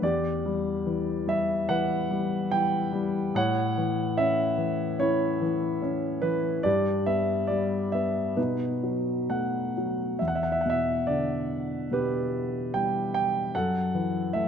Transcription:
0.02 E2 G4 D5
0.46 G3
0.86 E3
1.27 G3 E5
1.69 E3 B4 F#5
2.11 G3
2.51 E3 G5
2.93 G3
3.35 A2 C#5 F#5
3.78 E3
4.18 C#4 E5
4.58 E3
4.99 C#4 E4 C#5
5.42 E3
5.82 C#4
6.22 E3 B4
6.63 G2 G4 D5
7.06 B3 E5
7.47 G3 D5
7.92 B3 E5
8.37 B2 D#4 B4
8.83 F#3
9.30 A3 F#5
9.77 F#3
10.19 E2 E5
10.28 F#5
10.35 E5
10.43 F#5
10.52 E5
10.61 F#5
10.66 B2
10.70 E5
11.07 D3 D5
11.91 B2 G4 B4
12.74 G3 G5
13.14 G5
13.55 F#2 A4 F#5
13.95 E3
14.33 A3 E5

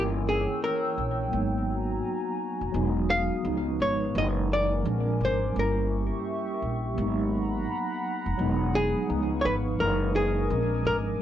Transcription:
Already playing: G1 E3 A#3 C#4 E4 C#5 G5 E6
0.29 G#4
0.64 A#4
0.98 A#1
1.28 F#3 A#3
1.32 G#1 B3 F#4 G#5 A#5
1.36 D#4
2.61 F1
2.72 E1 F#3 G#3 B3 D#4 G#4 D#6
3.10 F5
3.43 C#2 F3 G#3 B3 B4 F5 C#6
3.47 D#4
3.80 G#1 C#5
4.14 F#1 E3 G#3 A#3 D#4 A#4 D#5 F#5 G#5 A#5
4.53 D5
4.83 A#1 F3 G#3 C4 G#5 D6
4.87 D4
5.20 G#1
5.25 C5
5.53 G1 G3 A#3 G4 E5 C#6
5.58 C#4 E4 A#4
6.62 A#1
6.94 G#1 F#3 A#3 F#5 A#5 B5
6.99 B3 D#4
8.26 F1
8.37 E1 F#3 G#3 B3 G#4 D#6
8.41 D#4
8.75 G#4
9.06 C#2 F3 G#3 B3 D#4 B4 F5 C#6
9.41 G#1 C#5
9.45 B4
9.78 F#1 E3 G#3 A3 A#4 D#5 G#5 D#6
9.82 D#4
9.87 A#3
10.16 G#4
10.49 A#1 F3 G#3 C4 C#4 D6
10.60 D4
10.85 G#1 A#4
11.17 G3

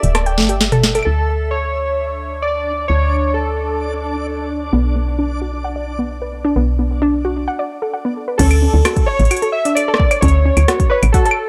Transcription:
Already playing: D5 E5
0.03 D1, closed hi-hat
0.15 A5, cross-stick, closed hi-hat, claves
0.26 G5, closed hi-hat
0.38 G1, snare
0.40 snare
0.42 snare
0.45 snare
0.47 G4, snare, closed hi-hat
0.61 snare, closed hi-hat
0.72 A4, closed hi-hat, mid tom
0.84 snare
0.95 A4, closed hi-hat, claves
0.99 claves
1.03 D2 D4 A4, claves
1.51 C#5
2.42 D5
2.88 D2 C#5
3.34 A4
4.73 B1 B3
4.96 B3
5.19 D4
5.42 F#4
5.64 F#5
5.76 D5
5.99 B3
6.22 B4
6.45 D4
6.56 B1 B3
6.79 B3
7.02 D4
7.25 F#4
7.48 F#5
7.59 D5
7.82 A4
7.93 F#5
8.05 B3
8.28 B4
8.38 D2 C#4 A4, kick, closed hi-hat, crash
8.51 closed hi-hat, claves
8.62 C#4
8.74 D2
8.85 F#4, cross-stick, closed hi-hat, claves
8.97 kick, closed hi-hat
9.06 C#5
9.19 A1, closed hi-hat
9.25 closed hi-hat
9.31 F#4, closed hi-hat, claves
9.37 closed hi-hat
9.42 A4, closed hi-hat
9.52 E5
9.65 D4, closed hi-hat
9.75 D5, closed hi-hat, claves
9.88 A4
9.94 cross-stick
9.98 D5, kick
10.11 C#5, closed hi-hat, claves
10.21 D2 C#4 C#5, kick, closed hi-hat
10.28 closed hi-hat
10.45 C#4
10.57 D2, closed hi-hat, claves
10.68 F#4, cross-stick, closed hi-hat
10.80 kick, closed hi-hat
10.90 B4 C#5
11.03 A1, closed hi-hat, claves
11.12 F#4 A4, kick, closed hi-hat
11.26 A4, closed hi-hat
11.31 claves

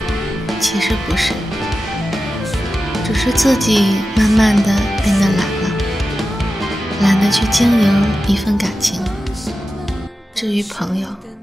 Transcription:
Already playing: A4
0.08 D2 D3 A3 D4, kick, open hi-hat
0.28 A1 A2 E3
0.48 A2 A3 E4 A4, snare, open hi-hat
0.90 A1 A2 E3 A3, kick, open hi-hat
1.10 C2 C3 G3 C4, kick
1.21 snare
1.30 A1 A2 E3, snare, open hi-hat
1.51 G2 G3 D4 G4, snare
1.60 A5, snare
1.71 A1 A2 E3 A3, kick, open hi-hat, crash
1.87 G5
1.92 A1 A2 E3
2.01 E5
2.12 D2 D3 A3 D4 D#5, snare, open hi-hat
2.26 D5
2.33 A1 A2 E3
2.40 C5
2.53 E2 E3 B3 E4 A4, kick, open hi-hat
2.64 G4, snare
2.73 D2 D3 A3 D4, kick
2.81 E4
2.94 A1 A2 E3 D4, snare, open hi-hat
3.09 E4
3.13 A1 A2 E3 A3, kick
3.34 D2 D3 A3 D4, kick, open hi-hat
3.54 A1 A2 E3
3.75 A2 A3 E4 A4, snare, open hi-hat
4.15 A1 A2 E3 A3, kick, open hi-hat
4.36 C2 C3 G3 C4, kick
4.45 G5
4.56 A1 A2 E3 E5, snare, open hi-hat
4.71 D5
4.76 G2 G3 D4 G4, kick
4.86 G5
4.96 A1 A2 E3 A3, kick, crash
5.00 E5
5.13 A2 E3 D5
5.18 A1
5.26 A4
5.37 D2 D3 A3 D4, snare, open hi-hat
5.57 A1 A2 E3
5.78 E2 E3 B3 E4, kick, open hi-hat
5.90 snare
5.98 D2 D3 A3 D4, kick
6.10 snare
6.19 A1 A2 E3, snare, open hi-hat
6.40 A1 A2 E3 A3, kick
6.60 D#2 D#3 A#3 D#4 C6, snare
6.70 snare
6.80 E2 E3 B3 E4
6.91 snare
7.02 A5, high tom
7.15 G5
7.21 A2 A3 E4 A4, high tom
7.29 A5, mid tom
7.41 A1 A2 E3 A3 G5, kick
7.53 mid tom
7.58 E5
7.63 mid tom
7.72 D5
7.82 D2 D3 A3 D4, mid tom
7.94 floor tom
8.04 floor tom
8.14 floor tom
8.24 A1 E4, kick, closed hi-hat
8.44 D4, closed hi-hat
8.65 G2 C4, snare, closed hi-hat
8.85 A1 A3, closed hi-hat
9.06 D2 C4, kick, closed hi-hat
9.27 A1, kick, closed hi-hat
9.47 D2 A3, snare, closed hi-hat
9.68 B3, closed hi-hat
9.88 E2 C4, kick, closed hi-hat

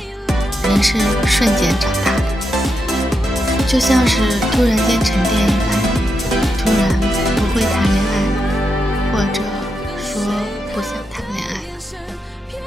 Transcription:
0.28 G1 D3 G3 B3 D4 G4 B4 D5, kick, closed hi-hat, shaker
0.41 closed hi-hat, shaker
0.52 open hi-hat, shaker
0.64 G1 G3 B3 D4 B4 E5, closed hi-hat, shaker
0.76 kick, snare, closed hi-hat, shaker
0.88 closed hi-hat, shaker
0.99 G1 G3 B3 D4 B4 D5, open hi-hat, shaker
1.11 closed hi-hat, shaker
1.23 G1 G3 B3 D4 B4 G5, kick, closed hi-hat, shaker
1.35 closed hi-hat, shaker
1.47 G1 G3 B3 D4 B4 D5, open hi-hat, shaker
1.59 closed hi-hat, shaker
1.70 kick, snare, closed hi-hat, shaker
1.82 G2 G3 B3 D4 B4 D5, closed hi-hat, shaker
1.94 open hi-hat, shaker
2.06 C2 G3 C4 E4 C5 E5, closed hi-hat, shaker
2.18 C3 E3 E4, kick, closed hi-hat, shaker
2.29 closed hi-hat, shaker
2.41 open hi-hat, shaker
2.53 C2 G3 C4 E4 C5 A5, closed hi-hat, shaker
2.65 kick, snare, closed hi-hat, shaker
2.77 closed hi-hat, shaker
2.88 C2 G3 C4 E4 C5 E5, open hi-hat, shaker
3.00 closed hi-hat, shaker
3.12 kick, closed hi-hat, shaker
3.24 C2 G3 C4 E4 C5 E5, closed hi-hat, shaker
3.36 open hi-hat, shaker
3.47 C2 G3 C4 E4 C5 E5, closed hi-hat, shaker
3.59 C2 G3 C4 E4 C5 A5, kick, snare, closed hi-hat, shaker
3.71 closed hi-hat, shaker
3.83 C2 G3 C4 E4 C5 E5, open hi-hat, shaker
3.95 closed hi-hat, shaker
4.06 A1 A2 A3 C4 E4 C5 E5, kick, closed hi-hat, shaker
4.18 closed hi-hat, shaker
4.30 open hi-hat, shaker
4.41 A1 A2 A3 C4 E4 C5 F#5, closed hi-hat, shaker
4.54 kick, snare, closed hi-hat, shaker
4.66 closed hi-hat, shaker
4.77 A1 A2 A3 C4 E4 C5 E5, open hi-hat, shaker
4.89 closed hi-hat, shaker
5.01 A1 A3 C4 E4 C5 G5, kick, closed hi-hat, shaker
5.12 A2 A3 C4 E4 C5, closed hi-hat, shaker
5.25 A1 A3 C4 E4 C5 E5, open hi-hat, shaker
5.37 closed hi-hat, shaker
5.48 A2 A3 C4 E4 C5, kick, snare, closed hi-hat, shaker
5.60 A2 A3 C4 E4 C5 E5, closed hi-hat, shaker
5.71 A3 C4 E4 C5, open hi-hat, shaker
5.84 E1 G3 B3 E4 B4 E5, closed hi-hat, shaker
5.95 E3 G3 B3 E4 G4 B4, kick, closed hi-hat, shaker
6.07 closed hi-hat, shaker
6.19 open hi-hat, shaker
6.30 E1 G3 B3 E4 B4 G5, closed hi-hat, shaker
6.43 kick, snare, closed hi-hat, shaker
6.55 closed hi-hat, shaker
6.66 E1 G3 B3 E4 B4 E5, open hi-hat, shaker
6.78 closed hi-hat, shaker
6.90 kick, closed hi-hat, shaker
7.01 E1 G3 B3 E4 B4 E5, closed hi-hat, shaker
7.14 open hi-hat, shaker
7.25 E1 G3 B3 E4 B4 E5, closed hi-hat, shaker
7.36 E2 G3 B3 E4 B4 G5, kick, snare, closed hi-hat, shaker
7.49 G3 B3 E4 A4, closed hi-hat, shaker
7.61 E2 G3 B3 E4 B4 E5, open hi-hat, shaker
7.73 closed hi-hat, shaker
7.83 G1 D3 G3 B3 D4 G4 B4 D5, kick, crash

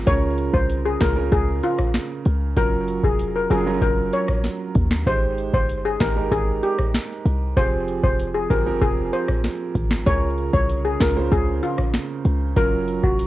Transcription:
0.06 C#2 C#3 C#4 F4 A#4 C#5, kick, closed hi-hat
0.38 closed hi-hat
0.54 C2 C5, kick
0.70 closed hi-hat
0.85 G#4
1.00 C#2 C#3 C#4 F4 A#4, finger snap, kick, snare, closed hi-hat
1.15 C#3 C#4 F4 A#4
1.32 C#2 G#4, kick, closed hi-hat
1.63 F4, closed hi-hat
1.78 kick, cross-stick
1.94 finger snap, snare, closed hi-hat
2.25 C#2, closed hi-hat
2.56 F#1 F#3 C#4 F4 A#4, kick, closed hi-hat
2.88 closed hi-hat
3.03 F1 G#4, kick
3.19 closed hi-hat
3.36 A#4
3.50 F#1 F#3 C#4 F4 G#4 A#4, closed hi-hat
3.66 F#3 C#4 F4 A#4
3.82 F#1 A#4, kick, closed hi-hat
4.13 C#5, closed hi-hat
4.28 kick, cross-stick
4.44 snare, closed hi-hat
4.75 D#2, kick, closed hi-hat
4.91 finger snap, snare
5.06 G#1 G#3 D#4 G4 C5, kick, closed hi-hat
5.38 closed hi-hat
5.54 G1 C5, kick
5.69 closed hi-hat
5.85 G#4
6.00 G#1 G#3 D#4 G4 A#4, finger snap, kick, snare, closed hi-hat
6.16 G#3 D#4 G4 A#4
6.32 G#1 G#4, kick, closed hi-hat
6.63 G4, closed hi-hat
6.78 kick, cross-stick
6.94 finger snap, snare, closed hi-hat
7.25 C2, closed hi-hat
7.56 F1 F3 C4 G4 G#4 C5, kick, closed hi-hat
7.88 closed hi-hat
8.04 F1 C5, kick
8.20 closed hi-hat
8.35 G#4
8.50 G1 F3 C4 G4 G#4 A#4, kick, closed hi-hat
8.66 F3 C4 G4 A#4
8.82 F1 G#4, kick, closed hi-hat
9.13 C5, closed hi-hat
9.28 kick, cross-stick
9.44 snare, closed hi-hat
9.75 G#1, kick, closed hi-hat
9.91 finger snap, snare
10.06 C#2 C#3 C#4 F4 A#4 C#5, kick, closed hi-hat
10.38 closed hi-hat
10.53 C2 C#5, kick
10.69 closed hi-hat
10.85 G#4
11.00 C#2 C#3 C#4 F4 A#4, finger snap, kick, snare, closed hi-hat
11.16 C#3 C#4 F4 C5
11.32 C#2 G#4, kick, closed hi-hat
11.63 F4, closed hi-hat
11.78 kick, cross-stick
11.94 finger snap, snare, closed hi-hat
12.25 C#2, closed hi-hat
12.56 F#1 F#3 C#4 F4 A#4, kick, closed hi-hat
12.88 closed hi-hat
13.03 F1 F#4, kick
13.19 closed hi-hat

